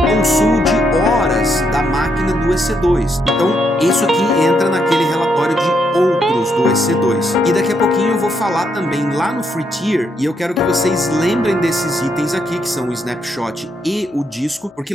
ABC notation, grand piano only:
X:1
M:4/4
L:1/16
Q:1/4=67
K:Bbm
V:1 name="Grand piano"
[DEG]3 [DEF]2 [DEG]8 z3 | [DFB]3 [DFd]2 [DFB]8 z3 | [CAB]3 [CAB]2 [CAB]8 z3 | [DFB]16 |]
V:2 name="Grand piano" clef=bass
E,6 z8 z2 | B,,6 z8 z2 | A,,6 z8 z2 | B,,,16 |]